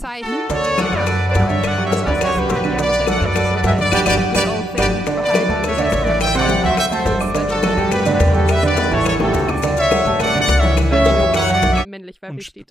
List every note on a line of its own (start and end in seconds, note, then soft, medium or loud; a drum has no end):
0.22 0.48 F#4 medium
0.22 0.48 A4 medium
0.50 0.89 D2 medium
0.50 0.73 D3 medium
0.50 0.73 D4 medium
0.50 0.79 A4 medium
0.50 0.79 C#5 medium
0.50 0.74 D5 medium
0.50 high bongo medium
0.50 high conga soft
0.50 maracas medium
0.64 high conga soft
0.64 maracas medium
0.78 1.02 F#3 medium
0.78 1.02 F#4 medium
0.78 1.02 A4 medium
0.78 0.93 D5 medium
0.78 0.93 F#5 medium
0.78 high bongo medium
0.78 high conga medium
0.78 claves medium
0.78 maracas medium
0.92 1.32 F#2 medium
0.92 1.27 B4 medium
0.92 1.27 D5 loud
0.92 high conga soft
0.92 maracas soft
1.07 1.30 F#3 medium
1.07 1.31 F#4 medium
1.07 1.31 A4 medium
1.07 high bongo medium
1.07 high conga soft
1.07 claves medium
1.07 maracas medium
1.21 high conga soft
1.28 1.45 B4 medium
1.28 1.45 D5 medium
1.35 2.01 G2 medium
1.35 1.47 F#3 medium
1.35 1.48 F#4 medium
1.35 1.48 A4 medium
1.35 high bongo medium
1.35 low bongo medium
1.35 high conga soft
1.35 maracas medium
1.46 1.73 D3 medium
1.46 1.73 D4 medium
1.46 1.65 C#5 medium
1.46 1.73 D5 medium
1.46 1.65 E5 medium
1.46 high conga medium
1.46 maracas soft
1.64 1.84 D5 medium
1.64 1.84 F#5 loud
1.64 high bongo medium
1.64 high conga soft
1.64 claves medium
1.64 maracas medium
1.78 2.01 F#3 medium
1.78 2.02 F#4 medium
1.78 2.02 G4 medium
1.78 high bongo soft
1.78 high conga soft
1.85 2.02 C#5 medium
1.85 2.02 E5 medium
1.92 high bongo medium
1.92 high conga medium
1.92 maracas medium
2.04 2.33 D2 medium
2.04 2.19 D3 medium
2.04 2.19 D4 medium
2.04 2.21 B4 medium
2.04 2.21 D5 medium
2.04 2.19 D5 medium
2.04 high bongo soft
2.04 high conga soft
2.04 maracas soft
2.21 2.33 F#3 medium
2.21 2.33 F#4 medium
2.21 2.33 G4 medium
2.21 2.35 G4 medium
2.21 2.36 C#5 medium
2.21 high bongo medium
2.21 high conga soft
2.21 claves medium
2.21 maracas medium
2.35 2.48 C#2 medium
2.35 2.59 F#3 medium
2.35 2.59 F#4 medium
2.35 2.59 G4 medium
2.35 2.50 G4 medium
2.35 2.51 B4 medium
2.35 high conga soft
2.49 3.15 B1 medium
2.49 2.77 G4 medium
2.49 2.77 B4 medium
2.49 high bongo medium
2.49 low bongo medium
2.49 high conga medium
2.49 maracas medium
2.64 2.76 D3 medium
2.64 2.76 D4 medium
2.64 2.76 D5 medium
2.64 high bongo soft
2.64 high conga soft
2.64 claves medium
2.64 maracas soft
2.79 3.02 D3 medium
2.79 3.02 D4 medium
2.79 3.06 B4 medium
2.79 3.02 D5 medium
2.79 3.06 D5 medium
2.79 high bongo medium
2.79 high conga soft
2.79 maracas medium
2.93 high conga soft
2.93 maracas medium
3.07 3.30 F#3 medium
3.07 3.30 F#4 medium
3.07 3.31 A4 medium
3.07 3.21 D5 medium
3.07 3.21 F#5 medium
3.07 high bongo medium
3.07 high conga medium
3.07 claves medium
3.07 maracas medium
3.21 3.61 F#2 medium
3.21 3.55 B4 medium
3.21 3.55 D5 medium
3.21 high conga soft
3.21 maracas soft
3.35 3.59 F#3 medium
3.35 3.59 F#4 medium
3.35 3.59 A4 medium
3.35 high bongo medium
3.35 high conga soft
3.35 claves medium
3.35 maracas medium
3.50 high conga soft
3.56 3.60 B4 medium
3.56 3.60 D5 medium
3.63 3.90 G2 medium
3.63 3.76 F#3 medium
3.63 3.76 F#4 medium
3.63 3.76 A4 medium
3.63 3.72 B4 medium
3.63 3.72 E5 medium
3.63 high bongo medium
3.63 low bongo medium
3.63 maracas medium
3.78 3.90 D3 medium
3.78 3.90 D4 medium
3.78 3.92 B4 medium
3.78 3.90 D5 medium
3.78 3.92 D5 medium
3.78 high conga medium
3.78 maracas soft
3.92 4.03 G1 medium
3.92 4.01 D4 medium
3.92 4.02 F#4 medium
3.92 4.02 G4 loud
3.92 4.00 G4 medium
3.92 4.00 B4 medium
3.92 4.00 D5 medium
3.92 low bongo loud
3.92 high conga medium
3.92 claves loud
3.92 maracas loud
4.06 4.17 G1 medium
4.06 4.15 D4 medium
4.06 4.16 F#4 medium
4.06 4.15 G4 medium
4.06 4.14 G4 medium
4.06 4.14 B4 medium
4.06 4.14 D5 medium
4.06 low bongo medium
4.06 high conga medium
4.06 claves medium
4.06 maracas medium
4.35 4.45 G1 medium
4.35 4.44 D4 medium
4.35 4.44 F#4 medium
4.35 4.44 G4 medium
4.35 4.42 G4 loud
4.35 4.43 B4 medium
4.35 4.42 D5 medium
4.35 low bongo medium
4.35 high conga medium
4.35 claves medium
4.35 maracas medium
4.78 4.88 G1 medium
4.78 4.87 D4 medium
4.78 4.87 F#4 medium
4.78 4.87 G4 medium
4.78 4.86 G4 medium
4.78 4.86 B4 medium
4.78 4.86 D5 medium
4.78 low bongo medium
4.78 high conga medium
4.78 claves medium
4.78 maracas medium
5.06 5.30 D3 medium
5.06 5.30 D4 medium
5.06 5.30 D5 medium
5.06 high bongo medium
5.06 high conga soft
5.06 maracas medium
5.20 5.61 B4 medium
5.20 5.62 D5 medium
5.20 high conga soft
5.34 5.47 F#3 medium
5.34 5.47 F#4 medium
5.34 5.47 F#5 medium
5.34 high bongo medium
5.34 high conga medium
5.34 claves medium
5.34 maracas medium
5.49 5.89 D2 medium
5.49 5.72 A3 medium
5.49 5.73 A4 medium
5.49 5.73 A5 medium
5.49 high conga soft
5.49 maracas soft
5.63 5.83 C#5 medium
5.63 5.83 E5 medium
5.63 high bongo medium
5.63 high conga soft
5.63 low conga medium
5.63 claves medium
5.63 maracas medium
5.77 6.01 D3 medium
5.77 6.01 D4 medium
5.77 6.01 D5 medium
5.77 high conga soft
5.77 maracas medium
5.84 6.01 C#5 medium
5.84 6.01 E5 medium
5.91 6.58 A1 medium
5.91 high bongo medium
5.91 low bongo medium
5.91 high conga soft
5.91 maracas medium
6.03 6.30 E3 medium
6.03 6.30 E4 medium
6.03 6.21 B4 medium
6.03 6.21 D5 medium
6.03 6.30 E5 medium
6.03 high conga medium
6.03 maracas soft
6.20 6.34 E5 medium
6.20 6.34 G5 loud
6.20 high bongo medium
6.20 high conga soft
6.20 claves medium
6.20 maracas medium
6.34 6.46 C3 medium
6.34 6.46 C4 medium
6.34 6.47 C5 medium
6.34 6.62 D5 medium
6.34 6.62 F#5 loud
6.34 high bongo soft
6.34 maracas medium
6.49 6.61 G3 medium
6.49 6.61 G4 medium
6.49 6.61 G5 medium
6.49 high bongo medium
6.49 high conga medium
6.49 maracas medium
6.63 7.03 D2 loud
6.63 6.87 F#3 medium
6.63 6.87 F#4 medium
6.63 6.77 C5 medium
6.63 6.77 E5 loud
6.63 6.87 F#5 medium
6.63 high bongo soft
6.63 high conga soft
6.63 maracas soft
6.77 6.85 C5 medium
6.77 6.84 E5 medium
6.77 high bongo medium
6.77 high conga soft
6.77 claves medium
6.77 maracas medium
6.92 7.15 A3 medium
6.92 7.15 A4 medium
6.92 7.19 A4 medium
6.92 7.19 C5 medium
6.92 7.15 A5 medium
6.92 high conga soft
6.92 maracas medium
7.05 7.71 G1 medium
7.05 high bongo medium
7.05 low bongo medium
7.05 high conga medium
7.05 maracas medium
7.20 7.32 D4 medium
7.20 7.32 D5 medium
7.20 7.32 D6 medium
7.20 high bongo soft
7.20 high conga soft
7.20 claves medium
7.20 maracas soft
7.34 7.58 D3 medium
7.34 7.58 D4 medium
7.34 7.58 D5 medium
7.34 high bongo medium
7.34 high conga soft
7.34 maracas medium
7.49 7.89 F#4 medium
7.49 7.89 A4 medium
7.49 high conga soft
7.49 maracas medium
7.63 7.75 F#3 medium
7.63 7.75 F#4 medium
7.63 7.75 F#5 medium
7.63 high bongo medium
7.63 high conga medium
7.63 claves medium
7.63 maracas medium
7.77 8.17 G2 medium
7.77 8.00 G3 medium
7.77 8.01 G4 medium
7.77 8.01 G5 medium
7.77 high conga soft
7.77 maracas soft
7.91 8.11 G4 medium
7.91 8.11 B4 medium
7.91 high bongo medium
7.91 high conga soft
7.91 low conga medium
7.91 claves medium
7.91 maracas medium
8.06 8.29 D3 medium
8.06 8.29 D4 medium
8.06 8.29 D5 medium
8.06 high conga soft
8.06 low conga medium
8.06 maracas medium
8.12 8.29 G4 medium
8.12 8.29 B4 medium
8.20 8.86 E2 medium
8.20 high bongo medium
8.20 low bongo medium
8.20 high conga soft
8.20 maracas medium
8.32 8.57 G3 medium
8.32 8.50 F#4 medium
8.32 8.58 G4 medium
8.32 8.50 A4 medium
8.32 8.58 G5 medium
8.32 high conga medium
8.32 maracas soft
8.48 8.63 B4 medium
8.48 8.64 E5 loud
8.48 high bongo medium
8.48 high conga soft
8.48 claves medium
8.48 maracas medium
8.63 8.74 D3 medium
8.63 8.75 D4 medium
8.63 8.90 B4 medium
8.63 8.75 D5 medium
8.63 8.90 D5 medium
8.63 high bongo soft
8.63 high conga soft
8.76 8.89 B3 medium
8.76 8.89 B4 medium
8.76 8.89 B5 medium
8.76 high bongo medium
8.76 high conga loud
8.76 maracas medium
8.91 9.31 A1 medium
8.91 9.14 E3 medium
8.91 9.15 E4 medium
8.91 9.06 A4 medium
8.91 9.06 C#5 loud
8.91 9.15 E5 medium
8.91 high bongo soft
8.91 high conga soft
8.91 maracas soft
9.06 9.14 A4 medium
9.06 9.13 C#5 medium
9.06 high bongo medium
9.06 high conga medium
9.06 claves medium
9.06 maracas medium
9.20 9.43 G3 medium
9.20 9.48 F#4 medium
9.20 9.44 G4 medium
9.20 9.48 A4 medium
9.20 9.44 G5 medium
9.20 high bongo loud
9.20 low conga medium
9.34 10.00 D2 medium
9.34 low bongo medium
9.34 low conga medium
9.34 maracas medium
9.48 9.60 D4 medium
9.48 9.61 D5 medium
9.48 9.61 D6 medium
9.48 low bongo medium
9.48 low conga medium
9.48 claves medium
9.48 maracas soft
9.62 9.86 D3 medium
9.62 9.87 D4 medium
9.62 9.87 D5 medium
9.62 high bongo medium
9.62 high conga soft
9.62 maracas medium
9.77 10.18 C#5 medium
9.77 10.18 E5 loud
9.77 high conga soft
9.77 maracas medium
9.91 10.03 F#3 medium
9.91 10.03 F#4 medium
9.91 10.04 F#5 medium
9.91 high bongo medium
9.91 high conga loud
9.91 claves medium
9.91 maracas medium
10.05 10.45 A1 medium
10.05 10.30 A3 medium
10.05 10.30 A4 medium
10.05 10.30 A5 medium
10.05 high conga soft
10.05 maracas soft
10.20 10.39 D5 medium
10.20 10.38 F#5 medium
10.20 high bongo medium
10.20 high conga soft
10.20 low conga medium
10.20 claves medium
10.20 maracas medium
10.34 10.58 D3 medium
10.34 10.58 D4 medium
10.34 10.58 D5 medium
10.34 high conga soft
10.34 low conga medium
10.40 10.58 D5 medium
10.40 10.57 F#5 loud
10.48 11.14 C#2 medium
10.48 high bongo medium
10.48 low bongo medium
10.48 high conga soft
10.48 maracas medium
10.59 10.78 C#5 medium
10.59 10.77 E5 medium
10.59 maracas soft
10.63 10.86 E3 medium
10.63 10.86 E4 medium
10.63 10.87 E5 medium
10.63 high conga medium
10.77 high bongo medium
10.77 high conga soft
10.77 claves medium
10.77 maracas medium
10.91 11.03 C#3 medium
10.91 11.03 C#4 medium
10.91 11.04 C#5 medium
10.91 11.32 C#5 medium
10.91 11.31 E5 loud
10.91 high bongo soft
10.91 high conga soft
11.05 11.18 G3 medium
11.05 11.18 G4 medium
11.05 11.18 G5 medium
11.05 high bongo medium
11.05 high conga loud
11.05 maracas medium
11.19 11.59 F#2 medium
11.19 11.44 E3 medium
11.19 11.44 E4 medium
11.19 11.44 E5 medium
11.19 high bongo soft
11.19 high conga soft
11.19 maracas soft
11.34 11.53 C#5 medium
11.34 11.51 F#5 loud
11.34 high bongo medium
11.34 high conga soft
11.34 claves medium
11.34 maracas medium
11.48 11.72 F#3 medium
11.48 11.73 F#4 medium
11.48 11.73 F#5 medium
11.48 high conga soft
11.48 maracas medium
11.52 11.72 D5 medium
11.52 11.70 F#5 medium
11.62 11.85 B1 medium
11.62 high bongo medium
11.62 low bongo medium
11.62 high conga medium
11.62 maracas medium
11.72 11.85 C#5 medium
11.72 11.85 E5 medium
11.77 11.85 D4 medium
11.77 11.85 D5 medium
11.77 11.85 D6 medium
11.77 high bongo soft
11.77 high conga soft
11.77 claves medium
11.77 maracas soft